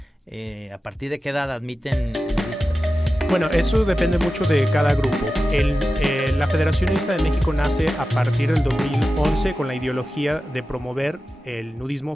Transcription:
1.92 2.04 D5 medium
1.92 9.26 D#5 medium
1.92 kick loud
1.92 closed hi-hat medium
1.92 tambourine soft
2.06 tambourine soft
2.14 2.29 D4 medium
2.14 2.29 F4 medium
2.14 2.29 G4 medium
2.14 2.32 D5 medium
2.14 closed hi-hat loud
2.14 tambourine medium
2.29 2.36 D#1 medium
2.29 closed hi-hat medium
2.29 tambourine soft
2.38 snare loud
2.38 tambourine medium
2.52 2.65 D5 medium
2.52 closed hi-hat soft
2.52 tambourine soft
2.61 3.26 D#2 medium
2.61 kick medium
2.61 closed hi-hat loud
2.61 tambourine medium
2.75 closed hi-hat medium
2.75 tambourine soft
2.83 3.00 D#5 medium
2.83 closed hi-hat medium
2.83 tambourine soft
2.98 tambourine soft
3.06 kick loud
3.06 closed hi-hat loud
3.06 tambourine medium
3.21 3.39 D4 medium
3.21 3.39 F4 medium
3.21 3.39 G4 medium
3.21 3.28 D#5 medium
3.21 finger snap medium
3.21 tambourine soft
3.29 snare loud
3.29 tambourine soft
3.44 3.51 D5 medium
3.44 closed hi-hat soft
3.44 tambourine soft
3.52 4.07 G#1 medium
3.52 3.67 A#3 medium
3.52 3.67 C4 medium
3.52 3.67 G4 medium
3.52 closed hi-hat loud
3.52 tambourine medium
3.66 closed hi-hat soft
3.66 tambourine soft
3.75 kick loud
3.75 closed hi-hat medium
3.75 tambourine soft
3.90 tambourine soft
3.98 4.13 A#3 medium
3.98 4.13 C4 medium
3.98 4.13 G4 medium
3.98 closed hi-hat loud
3.98 tambourine medium
4.12 4.19 G#1 loud
4.12 kick medium
4.12 closed hi-hat medium
4.12 tambourine soft
4.21 snare loud
4.21 tambourine medium
4.35 closed hi-hat soft
4.35 tambourine soft
4.44 5.10 G#2 medium
4.44 closed hi-hat loud
4.44 tambourine medium
4.58 closed hi-hat medium
4.58 tambourine soft
4.67 closed hi-hat medium
4.67 tambourine soft
4.80 tambourine soft
4.89 5.06 D#5 medium
4.89 kick loud
4.89 closed hi-hat loud
4.89 tambourine medium
5.04 5.22 A#3 medium
5.04 5.22 C4 medium
5.04 5.22 G4 medium
5.04 finger snap medium
5.04 tambourine soft
5.13 snare loud
5.13 tambourine soft
5.26 5.39 D5 medium
5.26 closed hi-hat soft
5.26 tambourine soft
5.35 5.91 F1 medium
5.35 5.50 G#3 medium
5.35 5.50 D#4 medium
5.35 5.50 G4 medium
5.35 snare medium
5.35 closed hi-hat loud
5.35 tambourine loud
5.50 closed hi-hat soft
5.50 tambourine soft
5.58 5.70 C5 loud
5.58 kick loud
5.58 closed hi-hat medium
5.58 tambourine medium
5.73 tambourine soft
5.81 5.96 G#3 medium
5.81 5.96 D#4 medium
5.81 5.96 G4 medium
5.81 5.98 C5 medium
5.81 closed hi-hat loud
5.81 tambourine medium
5.96 6.02 F1 loud
5.96 closed hi-hat medium
5.96 tambourine soft
6.04 snare loud
6.04 tambourine medium
6.19 6.31 C5 medium
6.19 closed hi-hat soft
6.19 tambourine soft
6.27 6.93 F2 loud
6.27 kick medium
6.27 closed hi-hat loud
6.27 tambourine medium
6.42 closed hi-hat medium
6.42 tambourine soft
6.50 6.67 D5 medium
6.50 closed hi-hat medium
6.50 tambourine medium
6.64 tambourine soft
6.73 kick loud
6.73 closed hi-hat loud
6.73 tambourine loud
6.87 7.05 G#3 medium
6.87 7.05 D#4 medium
6.87 7.05 G4 medium
6.87 6.94 D5 medium
6.87 finger snap medium
6.87 tambourine soft
6.95 snare loud
6.95 tambourine soft
7.10 7.17 C5 medium
7.10 closed hi-hat soft
7.10 tambourine soft
7.18 7.74 A#1 medium
7.18 7.33 C4 medium
7.18 7.33 D#4 medium
7.18 7.33 G#4 medium
7.18 closed hi-hat loud
7.18 tambourine medium
7.33 closed hi-hat soft
7.33 tambourine soft
7.42 kick loud
7.42 closed hi-hat medium
7.42 tambourine medium
7.56 tambourine soft
7.64 7.79 C4 medium
7.64 7.79 D#4 medium
7.64 7.79 G#4 medium
7.64 closed hi-hat medium
7.64 tambourine medium
7.79 7.86 A#1 loud
7.79 kick medium
7.79 closed hi-hat medium
7.79 tambourine soft
7.87 snare loud
7.87 tambourine medium
8.02 closed hi-hat soft
8.02 tambourine soft
8.10 8.76 A#2 medium
8.10 closed hi-hat medium
8.10 tambourine loud
8.25 closed hi-hat medium
8.25 tambourine soft
8.33 closed hi-hat medium
8.33 tambourine medium
8.48 tambourine soft
8.55 8.73 F5 loud
8.55 kick loud
8.55 closed hi-hat loud
8.55 tambourine medium
8.71 8.88 C4 medium
8.71 8.88 D#4 medium
8.71 8.88 G#4 medium
8.71 finger snap medium
8.71 tambourine soft
8.79 snare loud
8.79 tambourine medium
8.93 9.04 A#2 loud
8.93 9.06 G5 medium
8.93 closed hi-hat soft
8.93 tambourine soft
9.02 9.13 G#1 loud
9.02 9.17 C4 medium
9.02 9.17 D#4 medium
9.02 9.17 G#4 medium
9.02 snare medium
9.02 closed hi-hat medium
9.02 tambourine medium
9.16 9.23 A#1 medium
9.16 closed hi-hat soft
9.16 tambourine soft
9.25 9.46 F1 loud
9.25 9.43 G#3 medium
9.25 9.43 D#4 medium
9.25 9.43 G4 medium
9.25 9.43 G#5 medium
9.25 snare loud
9.25 open hi-hat medium

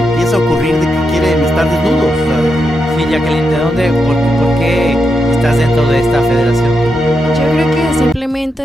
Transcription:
0.00 0.63 A#1 soft
0.00 0.63 A#2 soft
0.00 0.67 F4 medium
0.00 3.75 A#4 soft
0.00 3.76 A#4 soft
0.00 0.64 F5 soft
0.66 3.76 D#2 soft
0.66 3.76 D#3 soft
0.66 2.07 D#4 medium
0.66 3.81 F#5 soft
2.24 3.00 A#3 medium
3.02 3.78 A#3 medium
3.80 6.89 A#1 soft
3.80 6.89 A#2 soft
3.80 5.37 C#4 medium
3.80 8.12 A#4 soft
3.80 6.89 F5 soft
5.36 6.93 F4 medium
6.91 8.12 D#2 soft
6.91 8.12 D#3 soft
6.91 8.12 D#4 medium
6.91 8.12 F#5 soft

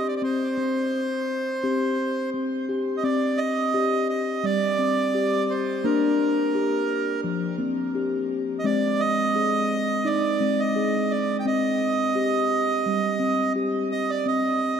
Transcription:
0.00 0.22 G4 medium
0.08 0.15 D5 medium
0.16 0.22 D5 medium
0.22 0.56 C4 medium
0.22 2.30 C5 medium
0.57 1.52 C4 medium
1.63 2.33 C4 medium
1.63 2.33 G4 medium
2.34 2.69 C4 medium
2.69 3.04 G4 medium
2.97 3.04 D#5 medium
3.03 3.74 C4 medium
3.03 3.40 D5 medium
3.37 4.08 D#5 loud
3.74 4.44 G4 medium
4.09 4.45 D#5 medium
4.44 4.61 G3 medium
4.44 5.53 D5 loud
4.79 5.73 C4 medium
5.15 5.85 G4 medium
5.50 5.86 C5 medium
5.84 7.10 A#3 loud
5.84 6.55 D4 medium
5.84 7.21 A#4 medium
6.55 7.25 G4 medium
7.24 7.41 F3 medium
7.58 8.53 A#3 medium
7.58 7.95 C4 medium
7.95 8.65 G4 medium
8.59 8.65 D#5 medium
8.64 9.90 G#3 loud
8.64 9.35 C4 loud
8.64 9.01 D5 loud
9.00 10.08 D#5 loud
9.35 10.05 G#4 medium
10.05 10.22 D#4 medium
10.05 10.61 D5 loud
10.41 11.35 G#3 medium
10.41 10.76 C4 medium
10.60 11.12 D#5 loud
10.76 11.46 G#4 medium
11.11 11.37 D5 medium
11.40 11.46 G5 medium
11.46 12.16 C4 medium
11.46 13.53 D#5 loud
12.15 12.86 G4 medium
12.86 13.03 G3 medium
13.20 14.15 C4 medium
13.56 14.26 G4 medium
13.92 14.11 D#5 loud
14.10 14.27 D5 loud
14.26 14.79 C4 medium
14.26 14.79 D#5 medium

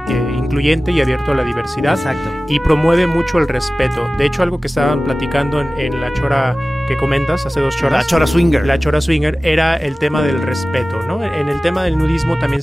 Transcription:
0.00 0.08 C#4 soft
0.00 0.47 F#4 medium
0.00 0.11 G#4 soft
0.07 1.41 B1 medium
0.07 4.12 A3 soft
0.07 1.75 C#4 soft
0.07 1.77 D#4 soft
0.12 4.15 F#4 soft
0.84 1.87 G#4 medium
1.45 1.76 D#2 soft
1.77 2.10 F#2 soft
1.77 4.13 C#4 soft
1.77 4.14 D#4 soft
1.86 2.52 A4 medium
2.13 3.75 F#1 medium
2.51 3.51 B4 medium
3.50 4.48 G#4 medium
3.80 4.11 B1 medium
4.14 6.10 E1 medium
4.77 8.12 B3 soft
4.77 8.14 C#4 soft
4.77 8.16 F#4 soft
4.81 5.81 G#4 medium
4.86 5.88 A#4 medium
5.80 8.14 D#4 soft
5.80 8.16 G#4 soft
5.86 6.53 B4 medium
6.15 8.11 B1 medium
6.52 7.54 C#5 medium
7.52 8.51 A#4 medium
8.13 9.78 C#2 medium
8.13 10.15 B3 soft
8.13 10.16 D#4 soft
8.13 10.14 E4 soft
8.18 10.17 G#4 soft
9.82 10.14 E2 soft
9.82 11.21 A#4 medium
10.13 11.47 F#2 medium
10.13 12.17 A#3 soft
10.13 12.18 D4 soft
10.13 12.19 E4 soft
10.18 12.20 A#4 soft
11.20 11.85 G#4 medium
11.53 11.84 E2 soft
11.86 12.17 C2 soft
11.86 12.57 A#4 medium
12.20 12.57 B1 medium

